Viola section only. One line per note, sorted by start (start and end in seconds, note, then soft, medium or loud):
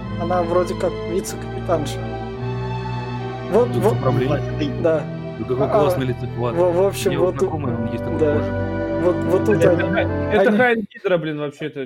0.08 0.47 C5 soft
0.49 0.88 B4 soft
0.88 1.26 A4 soft
1.27 4.87 G4 soft
4.92 6.15 G4 soft
6.27 6.70 A4 soft
6.73 7.20 G4 soft
7.23 7.68 F#4 soft
7.67 10.05 B3 soft
10.11 10.36 C4 medium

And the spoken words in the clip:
она вроде как вице-капитанша. Вот, Тут вот, управление. Да. Вы какой а, классный лицехват. В, в общем, Мне вот знакомый, он есть такой да. кожаный. Вот, вот тут это, они... Это Хайн Гидра, блин, вообще-то.